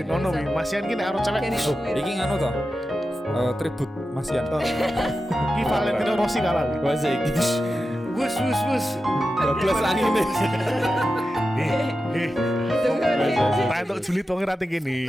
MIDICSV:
0, 0, Header, 1, 2, 480
1, 0, Start_track
1, 0, Key_signature, -5, "major"
1, 0, Tempo, 364299
1, 146, Time_signature, 3, 2, 24, 8
1, 1107, Tempo, 345821
1, 9747, Tempo, 329852
1, 15027, Tempo, 336889
1, 19344, End_track
2, 0, Start_track
2, 0, Title_t, "Grand piano"
2, 0, Program_c, 0, 0
2, 113, Note_on_c, 0, 73, 71
2, 125, Note_on_c, 0, 68, 52
2, 140, Note_on_c, 0, 37, 57
2, 388, Control_c, 0, 64, 127
2, 581, Note_off_c, 0, 68, 0
2, 606, Note_on_c, 0, 75, 75
2, 608, Note_off_c, 0, 37, 0
2, 610, Note_off_c, 0, 73, 0
2, 617, Note_on_c, 0, 72, 61
2, 629, Note_on_c, 0, 61, 40
2, 630, Note_on_c, 0, 68, 46
2, 643, Control_c, 0, 64, 0
2, 1060, Note_off_c, 0, 61, 0
2, 1061, Note_off_c, 0, 68, 0
2, 1068, Note_off_c, 0, 72, 0
2, 1091, Note_on_c, 0, 77, 72
2, 1097, Note_off_c, 0, 75, 0
2, 1108, Note_on_c, 0, 53, 43
2, 1110, Note_on_c, 0, 73, 55
2, 1119, Note_on_c, 0, 61, 40
2, 1126, Note_on_c, 0, 68, 45
2, 1334, Note_off_c, 0, 73, 0
2, 1341, Note_off_c, 0, 77, 0
2, 1342, Note_on_c, 0, 78, 70
2, 1355, Note_on_c, 0, 75, 51
2, 1536, Note_off_c, 0, 53, 0
2, 1542, Note_off_c, 0, 61, 0
2, 1546, Note_off_c, 0, 68, 0
2, 1557, Note_off_c, 0, 75, 0
2, 1570, Note_on_c, 0, 80, 89
2, 1578, Note_on_c, 0, 75, 65
2, 1579, Note_off_c, 0, 78, 0
2, 1585, Note_on_c, 0, 36, 55
2, 1796, Note_off_c, 0, 75, 0
2, 1808, Note_off_c, 0, 80, 0
2, 1810, Note_on_c, 0, 78, 67
2, 1829, Note_on_c, 0, 75, 51
2, 1852, Control_c, 0, 64, 127
2, 2037, Note_off_c, 0, 36, 0
2, 2041, Note_off_c, 0, 75, 0
2, 2045, Note_on_c, 0, 77, 69
2, 2048, Note_off_c, 0, 78, 0
2, 2062, Note_on_c, 0, 73, 64
2, 2068, Note_on_c, 0, 63, 40
2, 2070, Note_on_c, 0, 68, 44
2, 2494, Note_off_c, 0, 63, 0
2, 2495, Note_off_c, 0, 68, 0
2, 2505, Note_off_c, 0, 73, 0
2, 2508, Note_on_c, 0, 75, 77
2, 2522, Note_on_c, 0, 72, 62
2, 2530, Note_off_c, 0, 77, 0
2, 2536, Note_on_c, 0, 54, 40
2, 2536, Note_on_c, 0, 63, 41
2, 2546, Control_c, 0, 64, 0
2, 2546, Note_on_c, 0, 68, 46
2, 2748, Note_off_c, 0, 75, 0
2, 2753, Note_off_c, 0, 72, 0
2, 2758, Note_on_c, 0, 78, 69
2, 2769, Note_on_c, 0, 75, 53
2, 2965, Note_off_c, 0, 54, 0
2, 2965, Note_off_c, 0, 63, 0
2, 2971, Note_off_c, 0, 68, 0
2, 2988, Note_on_c, 0, 77, 84
2, 2992, Note_off_c, 0, 75, 0
2, 3003, Note_off_c, 0, 78, 0
2, 3005, Note_on_c, 0, 73, 65
2, 3013, Note_on_c, 0, 37, 57
2, 3201, Note_off_c, 0, 73, 0
2, 3221, Note_on_c, 0, 73, 66
2, 3236, Note_off_c, 0, 77, 0
2, 3238, Note_on_c, 0, 70, 55
2, 3253, Control_c, 0, 64, 127
2, 3463, Note_on_c, 0, 72, 78
2, 3466, Note_off_c, 0, 70, 0
2, 3475, Note_off_c, 0, 37, 0
2, 3475, Note_off_c, 0, 73, 0
2, 3475, Note_on_c, 0, 68, 59
2, 3486, Note_on_c, 0, 61, 43
2, 3505, Control_c, 0, 64, 0
2, 3707, Note_off_c, 0, 68, 0
2, 3707, Note_on_c, 0, 73, 69
2, 3718, Note_off_c, 0, 72, 0
2, 3721, Note_on_c, 0, 70, 56
2, 3928, Note_off_c, 0, 61, 0
2, 3954, Note_on_c, 0, 75, 80
2, 3955, Note_off_c, 0, 70, 0
2, 3966, Note_off_c, 0, 73, 0
2, 3969, Note_on_c, 0, 72, 57
2, 3976, Note_on_c, 0, 53, 45
2, 3983, Note_on_c, 0, 61, 45
2, 3987, Note_on_c, 0, 68, 44
2, 4411, Note_off_c, 0, 53, 0
2, 4415, Note_off_c, 0, 61, 0
2, 4417, Note_off_c, 0, 68, 0
2, 4422, Note_off_c, 0, 72, 0
2, 4447, Note_on_c, 0, 73, 74
2, 4448, Note_off_c, 0, 75, 0
2, 4467, Note_on_c, 0, 68, 54
2, 4471, Note_on_c, 0, 44, 58
2, 4709, Control_c, 0, 64, 127
2, 4932, Note_off_c, 0, 68, 0
2, 4934, Note_off_c, 0, 44, 0
2, 4941, Note_on_c, 0, 61, 40
2, 4953, Note_on_c, 0, 68, 45
2, 5381, Note_off_c, 0, 61, 0
2, 5388, Note_off_c, 0, 68, 0
2, 5438, Note_on_c, 0, 53, 44
2, 5443, Note_on_c, 0, 61, 43
2, 5444, Control_c, 0, 64, 0
2, 5448, Note_on_c, 0, 68, 44
2, 5863, Note_off_c, 0, 53, 0
2, 5866, Note_off_c, 0, 61, 0
2, 5869, Note_off_c, 0, 68, 0
2, 5881, Note_on_c, 0, 75, 80
2, 5898, Note_on_c, 0, 70, 65
2, 5901, Note_off_c, 0, 73, 0
2, 5907, Note_on_c, 0, 39, 57
2, 6204, Control_c, 0, 64, 127
2, 6339, Note_off_c, 0, 70, 0
2, 6356, Note_on_c, 0, 77, 87
2, 6363, Note_off_c, 0, 39, 0
2, 6364, Note_off_c, 0, 75, 0
2, 6372, Note_on_c, 0, 73, 69
2, 6376, Note_on_c, 0, 58, 48
2, 6385, Note_on_c, 0, 63, 51
2, 6817, Note_off_c, 0, 58, 0
2, 6821, Note_off_c, 0, 63, 0
2, 6829, Note_off_c, 0, 73, 0
2, 6838, Note_on_c, 0, 78, 93
2, 6850, Note_on_c, 0, 75, 62
2, 6855, Note_off_c, 0, 77, 0
2, 6863, Note_on_c, 0, 54, 46
2, 6866, Note_on_c, 0, 58, 44
2, 6869, Note_on_c, 0, 63, 48
2, 6881, Control_c, 0, 64, 0
2, 7291, Note_off_c, 0, 54, 0
2, 7293, Note_off_c, 0, 58, 0
2, 7295, Note_off_c, 0, 63, 0
2, 7299, Note_off_c, 0, 75, 0
2, 7322, Note_on_c, 0, 82, 95
2, 7327, Note_off_c, 0, 78, 0
2, 7342, Note_on_c, 0, 77, 74
2, 7346, Note_on_c, 0, 38, 68
2, 7544, Note_off_c, 0, 77, 0
2, 7547, Note_on_c, 0, 80, 81
2, 7563, Note_off_c, 0, 82, 0
2, 7565, Note_on_c, 0, 77, 58
2, 7569, Control_c, 0, 64, 127
2, 7790, Note_off_c, 0, 77, 0
2, 7795, Note_on_c, 0, 78, 90
2, 7798, Note_off_c, 0, 80, 0
2, 7800, Note_off_c, 0, 38, 0
2, 7815, Note_on_c, 0, 75, 65
2, 7820, Note_on_c, 0, 58, 47
2, 7825, Note_on_c, 0, 65, 50
2, 7830, Control_c, 0, 64, 0
2, 8006, Note_off_c, 0, 75, 0
2, 8027, Note_on_c, 0, 75, 81
2, 8046, Note_on_c, 0, 72, 61
2, 8047, Note_off_c, 0, 78, 0
2, 8257, Note_off_c, 0, 58, 0
2, 8260, Note_off_c, 0, 65, 0
2, 8280, Note_off_c, 0, 72, 0
2, 8284, Note_on_c, 0, 77, 88
2, 8288, Note_off_c, 0, 75, 0
2, 8304, Note_on_c, 0, 74, 71
2, 8305, Note_on_c, 0, 56, 49
2, 8312, Note_on_c, 0, 58, 48
2, 8321, Note_on_c, 0, 65, 48
2, 8529, Note_off_c, 0, 77, 0
2, 8530, Note_off_c, 0, 74, 0
2, 8530, Note_on_c, 0, 80, 81
2, 8550, Note_on_c, 0, 77, 64
2, 8735, Note_off_c, 0, 56, 0
2, 8739, Note_off_c, 0, 58, 0
2, 8744, Note_off_c, 0, 65, 0
2, 8766, Note_off_c, 0, 77, 0
2, 8770, Note_on_c, 0, 78, 94
2, 8773, Note_off_c, 0, 80, 0
2, 8785, Note_on_c, 0, 75, 71
2, 8792, Note_on_c, 0, 39, 65
2, 8969, Note_off_c, 0, 75, 0
2, 8989, Note_on_c, 0, 75, 81
2, 9004, Note_on_c, 0, 70, 64
2, 9007, Note_off_c, 0, 78, 0
2, 9017, Control_c, 0, 64, 127
2, 9245, Note_off_c, 0, 39, 0
2, 9247, Note_on_c, 0, 58, 54
2, 9250, Note_on_c, 0, 63, 58
2, 9270, Control_c, 0, 64, 0
2, 9448, Note_off_c, 0, 75, 0
2, 9459, Note_on_c, 0, 78, 86
2, 9460, Note_off_c, 0, 70, 0
2, 9469, Note_on_c, 0, 75, 68
2, 9691, Note_off_c, 0, 58, 0
2, 9693, Note_off_c, 0, 63, 0
2, 9711, Note_off_c, 0, 75, 0
2, 9716, Note_on_c, 0, 77, 94
2, 9724, Note_off_c, 0, 78, 0
2, 9732, Note_on_c, 0, 73, 79
2, 9738, Note_on_c, 0, 54, 49
2, 9748, Note_on_c, 0, 58, 47
2, 9750, Note_on_c, 0, 63, 60
2, 9926, Note_off_c, 0, 73, 0
2, 9948, Note_on_c, 0, 73, 87
2, 9958, Note_on_c, 0, 70, 60
2, 9976, Note_off_c, 0, 77, 0
2, 10176, Note_off_c, 0, 54, 0
2, 10181, Note_off_c, 0, 58, 0
2, 10183, Note_off_c, 0, 63, 0
2, 10194, Note_off_c, 0, 70, 0
2, 10195, Note_on_c, 0, 75, 99
2, 10207, Note_off_c, 0, 73, 0
2, 10216, Note_on_c, 0, 46, 71
2, 10216, Note_on_c, 0, 70, 71
2, 10531, Control_c, 0, 64, 127
2, 10692, Note_off_c, 0, 46, 0
2, 10692, Note_on_c, 0, 58, 55
2, 10702, Note_on_c, 0, 63, 51
2, 11137, Note_off_c, 0, 58, 0
2, 11142, Note_off_c, 0, 63, 0
2, 11187, Note_on_c, 0, 54, 57
2, 11190, Note_on_c, 0, 58, 46
2, 11194, Note_on_c, 0, 63, 61
2, 11211, Control_c, 0, 64, 0
2, 11372, Note_off_c, 0, 70, 0
2, 11405, Note_on_c, 0, 77, 86
2, 11419, Note_off_c, 0, 75, 0
2, 11419, Note_on_c, 0, 73, 68
2, 11618, Note_off_c, 0, 54, 0
2, 11620, Note_off_c, 0, 58, 0
2, 11622, Note_off_c, 0, 63, 0
2, 11637, Note_on_c, 0, 78, 91
2, 11645, Note_off_c, 0, 73, 0
2, 11654, Note_on_c, 0, 75, 61
2, 11655, Note_off_c, 0, 77, 0
2, 11663, Note_on_c, 0, 44, 69
2, 11872, Note_off_c, 0, 75, 0
2, 11873, Note_on_c, 0, 80, 100
2, 11891, Note_off_c, 0, 78, 0
2, 11894, Note_on_c, 0, 75, 75
2, 11961, Control_c, 0, 64, 127
2, 12133, Note_off_c, 0, 44, 0
2, 12152, Note_on_c, 0, 60, 53
2, 12160, Note_on_c, 0, 63, 60
2, 12585, Note_off_c, 0, 75, 0
2, 12595, Note_off_c, 0, 60, 0
2, 12600, Note_off_c, 0, 63, 0
2, 12620, Note_off_c, 0, 80, 0
2, 12624, Note_on_c, 0, 84, 103
2, 12642, Note_on_c, 0, 80, 80
2, 12652, Note_on_c, 0, 54, 57
2, 12652, Note_on_c, 0, 60, 53
2, 12659, Control_c, 0, 64, 0
2, 12661, Note_on_c, 0, 63, 66
2, 12865, Note_on_c, 0, 85, 94
2, 12871, Note_off_c, 0, 80, 0
2, 12879, Note_off_c, 0, 84, 0
2, 12881, Note_on_c, 0, 81, 74
2, 13081, Note_off_c, 0, 54, 0
2, 13082, Note_off_c, 0, 60, 0
2, 13086, Note_off_c, 0, 63, 0
2, 13100, Note_on_c, 0, 87, 106
2, 13105, Note_off_c, 0, 81, 0
2, 13111, Note_on_c, 0, 84, 83
2, 13113, Note_off_c, 0, 85, 0
2, 13122, Note_on_c, 0, 39, 71
2, 13381, Control_c, 0, 64, 127
2, 13558, Note_off_c, 0, 84, 0
2, 13574, Note_on_c, 0, 85, 107
2, 13583, Note_off_c, 0, 39, 0
2, 13586, Note_off_c, 0, 87, 0
2, 13597, Note_on_c, 0, 81, 78
2, 13598, Note_on_c, 0, 60, 51
2, 13602, Note_on_c, 0, 63, 54
2, 13783, Note_off_c, 0, 81, 0
2, 13805, Note_on_c, 0, 81, 105
2, 13822, Note_on_c, 0, 78, 75
2, 13830, Note_off_c, 0, 85, 0
2, 14038, Note_off_c, 0, 60, 0
2, 14041, Note_off_c, 0, 63, 0
2, 14060, Note_off_c, 0, 78, 0
2, 14060, Note_on_c, 0, 84, 109
2, 14069, Note_off_c, 0, 81, 0
2, 14072, Note_on_c, 0, 80, 79
2, 14076, Note_on_c, 0, 54, 55
2, 14081, Note_on_c, 0, 60, 59
2, 14088, Note_on_c, 0, 63, 57
2, 14109, Control_c, 0, 64, 0
2, 14503, Note_off_c, 0, 54, 0
2, 14506, Note_off_c, 0, 60, 0
2, 14510, Note_off_c, 0, 63, 0
2, 14515, Note_off_c, 0, 80, 0
2, 14519, Note_on_c, 0, 81, 106
2, 14535, Note_on_c, 0, 77, 91
2, 14543, Note_off_c, 0, 84, 0
2, 14544, Note_on_c, 0, 45, 70
2, 14825, Control_c, 0, 64, 127
2, 15003, Note_off_c, 0, 45, 0
2, 15015, Note_on_c, 0, 60, 56
2, 15018, Note_on_c, 0, 63, 62
2, 15206, Note_off_c, 0, 77, 0
2, 15233, Note_on_c, 0, 82, 102
2, 15248, Note_off_c, 0, 81, 0
2, 15251, Note_on_c, 0, 78, 87
2, 15458, Note_off_c, 0, 60, 0
2, 15460, Note_off_c, 0, 63, 0
2, 15486, Note_off_c, 0, 78, 0
2, 15488, Note_on_c, 0, 84, 99
2, 15495, Note_off_c, 0, 82, 0
2, 15503, Note_on_c, 0, 81, 91
2, 15514, Note_on_c, 0, 60, 56
2, 15515, Note_on_c, 0, 53, 55
2, 15517, Note_on_c, 0, 63, 63
2, 15530, Control_c, 0, 64, 0
2, 15934, Note_off_c, 0, 81, 0
2, 15940, Note_off_c, 0, 60, 0
2, 15941, Note_off_c, 0, 53, 0
2, 15942, Note_off_c, 0, 63, 0
2, 15956, Note_on_c, 0, 81, 105
2, 15974, Note_off_c, 0, 84, 0
2, 15975, Note_on_c, 0, 77, 78
2, 15982, Note_on_c, 0, 45, 77
2, 16276, Control_c, 0, 64, 127
2, 16424, Note_off_c, 0, 77, 0
2, 16446, Note_off_c, 0, 45, 0
2, 16446, Note_on_c, 0, 77, 92
2, 16448, Note_off_c, 0, 81, 0
2, 16459, Note_on_c, 0, 72, 70
2, 16466, Note_on_c, 0, 60, 56
2, 16475, Note_on_c, 0, 63, 62
2, 16902, Note_off_c, 0, 60, 0
2, 16907, Note_off_c, 0, 63, 0
2, 16955, Note_on_c, 0, 53, 55
2, 16958, Note_on_c, 0, 60, 61
2, 16964, Note_on_c, 0, 63, 60
2, 16966, Control_c, 0, 64, 0
2, 17137, Note_off_c, 0, 72, 0
2, 17182, Note_off_c, 0, 77, 0
2, 17379, Note_off_c, 0, 53, 0
2, 17381, Note_off_c, 0, 60, 0
2, 17385, Note_off_c, 0, 63, 0
2, 17400, Note_on_c, 0, 73, 95
2, 17416, Note_on_c, 0, 70, 78
2, 17421, Note_on_c, 0, 46, 75
2, 17650, Control_c, 0, 64, 127
2, 17853, Note_off_c, 0, 70, 0
2, 17875, Note_off_c, 0, 46, 0
2, 17878, Note_off_c, 0, 73, 0
2, 17884, Note_on_c, 0, 75, 103
2, 17901, Note_on_c, 0, 72, 79
2, 17904, Note_on_c, 0, 58, 56
2, 17911, Control_c, 0, 64, 0
2, 17914, Note_on_c, 0, 61, 63
2, 18338, Note_off_c, 0, 58, 0
2, 18343, Note_off_c, 0, 61, 0
2, 18351, Note_off_c, 0, 72, 0
2, 18358, Note_on_c, 0, 77, 103
2, 18377, Note_off_c, 0, 75, 0
2, 18377, Note_on_c, 0, 53, 59
2, 18379, Note_on_c, 0, 73, 77
2, 18392, Note_on_c, 0, 58, 57
2, 18393, Note_on_c, 0, 61, 53
2, 18600, Note_on_c, 0, 78, 88
2, 18605, Note_off_c, 0, 73, 0
2, 18612, Note_off_c, 0, 77, 0
2, 18612, Note_on_c, 0, 75, 68
2, 18809, Note_off_c, 0, 53, 0
2, 18817, Note_off_c, 0, 58, 0
2, 18818, Note_off_c, 0, 61, 0
2, 18826, Note_off_c, 0, 75, 0
2, 18830, Note_on_c, 0, 80, 115
2, 18847, Note_off_c, 0, 78, 0
2, 18847, Note_on_c, 0, 75, 85
2, 18857, Note_on_c, 0, 44, 77
2, 19059, Note_off_c, 0, 75, 0
2, 19063, Note_on_c, 0, 78, 97
2, 19081, Note_on_c, 0, 75, 69
2, 19082, Note_off_c, 0, 80, 0
2, 19098, Control_c, 0, 64, 127
2, 19319, Note_off_c, 0, 75, 0
2, 19328, Note_off_c, 0, 78, 0
2, 19329, Note_off_c, 0, 44, 0
2, 19344, End_track
0, 0, End_of_file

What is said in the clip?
biyen ono wi. Masian ki nek karo cewek. Iki nganu to. Eh tribut Mas Ian. Ki Valentino. Rossi kalah wi. Wah sik. Wus wus wus. 12 angin Eh, eh. Entuk julid wong ora teng kene.